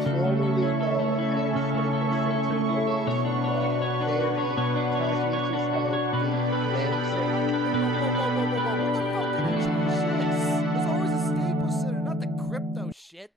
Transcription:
Already playing: clean electric guitar A3 D4
0.05 clean electric guitar C#3 A4, analog synth pad C#4 A4 C#5 E5 C#6
0.24 clean electric guitar A3
0.43 clean electric guitar A4
0.62 clean electric guitar E4
0.81 clean electric guitar A4
0.99 clean electric guitar A3
1.19 clean electric guitar E4
1.37 clean electric guitar A4
1.55 clean electric guitar C#3 A4
1.75 clean electric guitar A3
1.93 clean electric guitar A4
2.12 clean electric guitar E4
2.31 clean electric guitar A4
2.50 clean electric guitar A3
2.69 clean electric guitar E4
2.87 clean electric guitar A4
3.07 clean electric guitar B2 C#5, analog synth pad D4 B4 F#5
3.25 clean electric guitar D4
3.44 clean electric guitar C#5
3.63 clean electric guitar F#4
3.82 clean electric guitar C#5
4.00 clean electric guitar D4
4.19 clean electric guitar F#4
4.38 clean electric guitar C#5
4.57 clean electric guitar B2 C#5
4.76 clean electric guitar D4
4.95 clean electric guitar C#5
5.15 clean electric guitar F#4
5.33 clean electric guitar C#5
5.53 clean electric guitar D4
5.73 clean electric guitar F#4
5.93 clean electric guitar C#5
6.13 clean electric guitar B2 B4, analog synth pad B3 A4 G5 B5
6.32 clean electric guitar D4
6.52 clean electric guitar B4
6.73 clean electric guitar G4
6.93 clean electric guitar B4
7.12 clean electric guitar D4
7.33 clean electric guitar G4
7.54 clean electric guitar B4
7.73 clean electric guitar B2 B4
7.94 clean electric guitar D4
8.15 clean electric guitar B4
8.35 clean electric guitar G4
8.57 clean electric guitar B4
8.79 clean electric guitar D4
9.00 clean electric guitar G4
9.21 clean electric guitar B4
9.38 clean electric guitar D3
9.44 analog synth pad D3 D4 A4 E5 F#5, clean electric guitar E3
9.48 clean electric guitar A3
9.52 clean electric guitar D4
9.56 clean electric guitar F#4

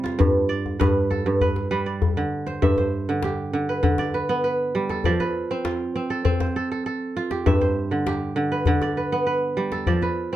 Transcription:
Already playing: kora C3 G3 G4
0.04 kora F4, djembe slap
0.19 kora G2, djembe tone, djembe bass
0.49 kora D5, djembe slap
0.66 djembe tone
0.79 kora G2 B4, djembe slap, djembe bass
1.10 kora A4, djembe tone
1.26 kora G2, djembe slap
1.41 kora B4, djembe slap, djembe bass
1.56 djembe slap, djembe tone
1.71 kora G3 B4
1.86 kora D5
2.02 djembe tone, djembe bass
2.17 kora D3, djembe slap
2.47 kora C5, djembe slap
2.62 kora G2 E5, djembe bass
2.78 kora C5, djembe tone
3.09 kora D3
3.22 kora G4, djembe slap
3.53 kora D3
3.69 kora B4
3.83 kora D3, djembe bass
3.98 kora D5, djembe slap, djembe tone
4.14 kora B4, djembe slap
4.29 kora B3
4.44 kora B4
4.75 kora G3
4.89 kora A4, djembe slap
5.04 kora F3 D5, djembe bass
5.20 kora B4, djembe tone
5.51 kora C4
5.65 kora F4, djembe slap
5.96 kora C4
6.10 kora A4
6.25 kora C4, djembe bass
6.40 kora C5, djembe slap, djembe tone
6.56 kora A4, djembe slap
6.72 kora A4
6.86 kora A4
7.17 kora F4
7.31 kora G4, djembe slap
7.46 kora G2 E5, djembe bass
7.61 kora C5, djembe tone
7.91 kora D3
8.07 kora G4, djembe slap
8.36 kora D3
8.52 kora B4
8.66 kora D3, djembe bass
8.81 kora D5, djembe slap, djembe tone
8.96 kora B4, djembe slap
9.12 kora B3
9.27 kora B4
9.57 kora G3
9.72 kora A4, djembe slap
9.87 kora F3 D5, djembe slap, djembe bass
10.02 kora B4, djembe tone

